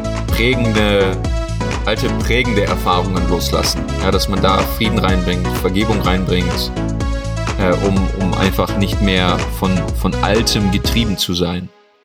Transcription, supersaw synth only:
0, 0, Header, 1, 2, 480
1, 0, Start_track
1, 0, Key_signature, 4, "minor"
1, 0, Tempo, 480000
1, 1245, Time_signature, 4, 2, 24, 8
1, 12036, End_track
2, 0, Start_track
2, 0, Title_t, "Supersaw synth"
2, 0, Program_c, 0, 81
2, 45, Note_on_c, 0, 76, 76
2, 53, Note_on_c, 0, 64, 62
2, 142, Note_off_c, 0, 76, 0
2, 146, Note_off_c, 0, 64, 0
2, 285, Note_on_c, 0, 73, 89
2, 293, Note_on_c, 0, 61, 70
2, 382, Note_off_c, 0, 73, 0
2, 387, Note_off_c, 0, 61, 0
2, 645, Note_on_c, 0, 73, 87
2, 654, Note_on_c, 0, 61, 63
2, 839, Note_off_c, 0, 73, 0
2, 844, Note_off_c, 0, 61, 0
2, 1245, Note_on_c, 0, 76, 97
2, 1253, Note_on_c, 0, 64, 75
2, 1439, Note_off_c, 0, 76, 0
2, 1444, Note_off_c, 0, 64, 0
2, 1605, Note_on_c, 0, 71, 83
2, 1612, Note_on_c, 0, 59, 66
2, 1799, Note_off_c, 0, 71, 0
2, 1803, Note_off_c, 0, 59, 0
2, 1963, Note_on_c, 0, 73, 79
2, 1971, Note_on_c, 0, 61, 61
2, 2060, Note_off_c, 0, 73, 0
2, 2065, Note_off_c, 0, 61, 0
2, 2444, Note_on_c, 0, 71, 81
2, 2452, Note_on_c, 0, 59, 60
2, 2541, Note_off_c, 0, 71, 0
2, 2546, Note_off_c, 0, 59, 0
2, 2683, Note_on_c, 0, 69, 101
2, 2691, Note_on_c, 0, 57, 78
2, 3022, Note_off_c, 0, 69, 0
2, 3027, Note_off_c, 0, 57, 0
2, 3166, Note_on_c, 0, 73, 107
2, 3174, Note_on_c, 0, 61, 86
2, 3359, Note_off_c, 0, 73, 0
2, 3364, Note_off_c, 0, 61, 0
2, 3525, Note_on_c, 0, 76, 72
2, 3534, Note_on_c, 0, 64, 56
2, 3719, Note_off_c, 0, 76, 0
2, 3724, Note_off_c, 0, 64, 0
2, 3886, Note_on_c, 0, 76, 78
2, 3893, Note_on_c, 0, 64, 64
2, 3982, Note_off_c, 0, 76, 0
2, 3987, Note_off_c, 0, 64, 0
2, 4124, Note_on_c, 0, 73, 78
2, 4133, Note_on_c, 0, 61, 60
2, 4221, Note_off_c, 0, 73, 0
2, 4227, Note_off_c, 0, 61, 0
2, 4485, Note_on_c, 0, 73, 84
2, 4493, Note_on_c, 0, 61, 64
2, 4679, Note_off_c, 0, 73, 0
2, 4684, Note_off_c, 0, 61, 0
2, 5085, Note_on_c, 0, 75, 112
2, 5092, Note_on_c, 0, 63, 87
2, 5279, Note_off_c, 0, 75, 0
2, 5283, Note_off_c, 0, 63, 0
2, 5446, Note_on_c, 0, 71, 76
2, 5454, Note_on_c, 0, 59, 62
2, 5639, Note_off_c, 0, 71, 0
2, 5644, Note_off_c, 0, 59, 0
2, 5806, Note_on_c, 0, 73, 78
2, 5813, Note_on_c, 0, 61, 61
2, 5902, Note_off_c, 0, 73, 0
2, 5907, Note_off_c, 0, 61, 0
2, 6044, Note_on_c, 0, 75, 80
2, 6052, Note_on_c, 0, 63, 63
2, 6141, Note_off_c, 0, 75, 0
2, 6146, Note_off_c, 0, 63, 0
2, 6404, Note_on_c, 0, 71, 91
2, 6412, Note_on_c, 0, 59, 68
2, 6598, Note_off_c, 0, 71, 0
2, 6603, Note_off_c, 0, 59, 0
2, 7004, Note_on_c, 0, 73, 104
2, 7012, Note_on_c, 0, 61, 85
2, 7198, Note_off_c, 0, 73, 0
2, 7203, Note_off_c, 0, 61, 0
2, 7364, Note_on_c, 0, 76, 78
2, 7372, Note_on_c, 0, 64, 61
2, 7558, Note_off_c, 0, 76, 0
2, 7563, Note_off_c, 0, 64, 0
2, 7725, Note_on_c, 0, 76, 76
2, 7734, Note_on_c, 0, 64, 60
2, 7822, Note_off_c, 0, 76, 0
2, 7827, Note_off_c, 0, 64, 0
2, 7964, Note_on_c, 0, 73, 88
2, 7972, Note_on_c, 0, 61, 66
2, 8061, Note_off_c, 0, 73, 0
2, 8066, Note_off_c, 0, 61, 0
2, 8323, Note_on_c, 0, 73, 85
2, 8331, Note_on_c, 0, 61, 65
2, 8517, Note_off_c, 0, 73, 0
2, 8522, Note_off_c, 0, 61, 0
2, 8924, Note_on_c, 0, 76, 101
2, 8931, Note_on_c, 0, 64, 78
2, 9118, Note_off_c, 0, 76, 0
2, 9122, Note_off_c, 0, 64, 0
2, 9284, Note_on_c, 0, 71, 86
2, 9293, Note_on_c, 0, 59, 66
2, 9478, Note_off_c, 0, 71, 0
2, 9483, Note_off_c, 0, 59, 0
2, 9644, Note_on_c, 0, 73, 79
2, 9652, Note_on_c, 0, 61, 63
2, 9741, Note_off_c, 0, 73, 0
2, 9746, Note_off_c, 0, 61, 0
2, 10123, Note_on_c, 0, 71, 80
2, 10130, Note_on_c, 0, 59, 61
2, 10220, Note_off_c, 0, 71, 0
2, 10225, Note_off_c, 0, 59, 0
2, 10363, Note_on_c, 0, 68, 99
2, 10371, Note_on_c, 0, 56, 81
2, 10702, Note_off_c, 0, 68, 0
2, 10706, Note_off_c, 0, 56, 0
2, 10844, Note_on_c, 0, 56, 87
2, 11068, Note_off_c, 0, 56, 0
2, 12036, End_track
0, 0, End_of_file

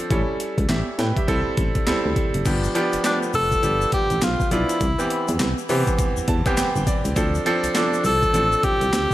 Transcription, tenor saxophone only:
0, 0, Header, 1, 2, 480
1, 0, Start_track
1, 0, Tempo, 588235
1, 86, Time_signature, 4, 2, 24, 8
1, 7457, End_track
2, 0, Start_track
2, 0, Title_t, "Tenor saxophone"
2, 0, Program_c, 0, 66
2, 2498, Note_on_c, 0, 62, 79
2, 2603, Note_off_c, 0, 62, 0
2, 2735, Note_on_c, 0, 69, 119
2, 3178, Note_off_c, 0, 69, 0
2, 3213, Note_on_c, 0, 67, 95
2, 3453, Note_on_c, 0, 65, 92
2, 3466, Note_off_c, 0, 67, 0
2, 3688, Note_off_c, 0, 65, 0
2, 3693, Note_on_c, 0, 64, 85
2, 4377, Note_off_c, 0, 64, 0
2, 6334, Note_on_c, 0, 62, 76
2, 6553, Note_off_c, 0, 62, 0
2, 6575, Note_on_c, 0, 69, 107
2, 7053, Note_on_c, 0, 67, 98
2, 7066, Note_off_c, 0, 69, 0
2, 7457, Note_off_c, 0, 67, 0
2, 7457, End_track
0, 0, End_of_file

